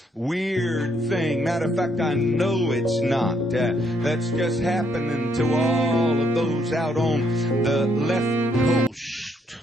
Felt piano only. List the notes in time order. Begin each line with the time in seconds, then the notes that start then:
0.56 A#2
0.74 C#4
0.94 F4
1.11 A#4
1.30 C#5
1.45 F4
1.64 F3
1.81 C#4
1.98 F3
2.15 A#2
2.33 C#4
2.51 F4
2.67 A#4
2.85 C#5
3.03 F4
3.21 F3
3.40 C#4
3.59 F3
3.78 A#2
4.32 C#4 F4 A#4
5.39 A#2
5.92 C#4 F4 A#4
6.97 A#2
7.50 C4 F4 G#4
8.54 A#2